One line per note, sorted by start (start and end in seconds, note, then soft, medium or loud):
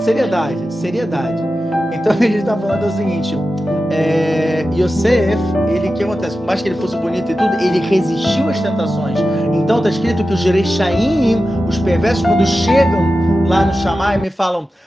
0.00 2.70 A2 soft
0.00 1.26 D5 soft
0.14 0.66 C4 soft
0.47 0.98 E3 soft
0.80 1.12 F3 soft
1.11 1.63 E3 soft
1.24 1.74 E5 soft
1.42 1.95 C4 soft
1.72 2.27 E3 soft
1.72 2.72 G5 medium
2.08 2.60 G3 soft
2.38 2.72 C4 soft
2.69 4.61 G2 soft
2.69 3.68 E5 medium
3.04 3.57 B3 soft
3.36 3.88 D3 soft
3.67 4.02 E3 soft
3.67 4.64 D5 soft
4.00 4.52 D3 soft
4.32 4.65 B3 soft
4.63 5.55 E2 soft
4.96 5.46 G3 soft
5.10 5.57 C5 soft
5.27 5.55 D4 soft
5.27 5.56 F#4 soft
5.55 8.22 A2 soft
5.55 6.93 D5 soft
5.87 6.36 B3 soft
6.18 6.67 A3 soft
6.48 6.80 B3 soft
6.79 7.28 A3 soft
6.93 7.39 E5 medium
7.09 7.58 B3 soft
7.38 7.87 A3 soft
7.38 8.26 G5 medium
7.69 8.16 E3 soft
7.99 8.28 B3 soft
8.24 10.00 G2 soft
8.24 9.14 E5 medium
8.55 9.03 A3 soft
8.86 9.34 D3 soft
9.15 9.47 E3 soft
9.15 10.04 D5 soft
9.46 9.93 D3 soft
9.76 10.05 A3 soft
10.04 10.89 F2 soft
10.35 10.80 F3 soft
10.64 10.90 D4 soft
10.64 10.90 G4 soft
10.91 13.53 A1 soft
10.91 12.26 E5 medium
11.24 11.71 G3 soft
11.53 12.00 E2 soft
11.84 12.13 F2 soft
12.13 12.59 E2 soft
12.24 12.69 F5 medium
12.41 12.87 G3 soft
12.68 13.16 E2 soft
12.68 13.56 A5 medium
12.99 13.45 E3 soft
13.28 13.57 G3 soft
13.54 14.24 C2 soft
13.54 14.24 G5 medium
13.86 14.24 G3 soft
14.15 14.24 G2 soft